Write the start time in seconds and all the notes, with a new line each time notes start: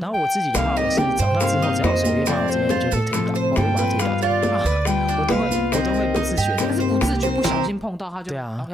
0.14 G5
0.54 C2 C3 D#3 A#3 C4 G4 F5, high bongo, high conga, maracas
0.76 G4 D#5, high bongo, high conga, maracas
0.97 G5, high bongo, high conga, maracas
1.19 G2 C5, muted steel-string acoustic guitar stroke, high bongo, maracas
1.40 C3 D#3 A#3 C4 G4 F5, high bongo, high conga, maracas
1.62 D#4, high conga, maracas
1.83 F2 D#3 A#3 C4 G4 C5 D#5, high bongo, low bongo, high conga, maracas
2.05 D#3 A#3 C4 G4, high bongo, high conga, maracas
2.26 C3 F3 A3 C4 F4 D5, high bongo, high conga, maracas
2.48 C5, high bongo, high conga, maracas
2.69 F4, high bongo, high conga, maracas
2.91 A2 A4, muted steel-string acoustic guitar stroke, maracas
3.13 C3 F3 A3 C4 F4, high bongo, high conga, maracas
3.35 C5, high bongo, high conga, maracas
3.56 G2 F3 A3 C4 F4 A4 G5, high bongo, low bongo, high conga, maracas
3.77 F3 A3 C4 F4 B4, high bongo, maracas
3.99 G3 B3 F4 F5, high bongo, high conga, maracas
4.21 F4 D5, high bongo, high conga, maracas
4.43 high bongo, high conga, maracas
4.64 D2 B4, muted steel-string acoustic guitar stroke, high bongo, high conga, maracas
4.85 G3 B3 F4 G5, high bongo, high conga, maracas
5.09 D4, high conga, maracas
5.29 C2 G3 B3 F4 B4 F5, high bongo, low bongo, high conga, maracas
5.51 B3 F4, high bongo, high conga, maracas
5.72 C3 D#3 A#3 C4 G4 D#5, high bongo, maracas
5.93 high bongo, high conga, maracas
6.14 D#4, high bongo, high conga, maracas
6.37 G2 G4, muted steel-string acoustic guitar stroke, high conga, maracas
6.58 C3 D#3 A#3 C4 G4, high bongo, high conga, maracas
6.80 C5, high bongo, high conga, maracas
7.01 C2 A#3 G4, high bongo, low bongo, high conga, maracas
7.22 D#3 A#3 C4 G4 C5, high bongo, maracas
7.44 C2 C3 D#3 A#3 C4 G4 A#4 C5, low bongo, low conga, maracas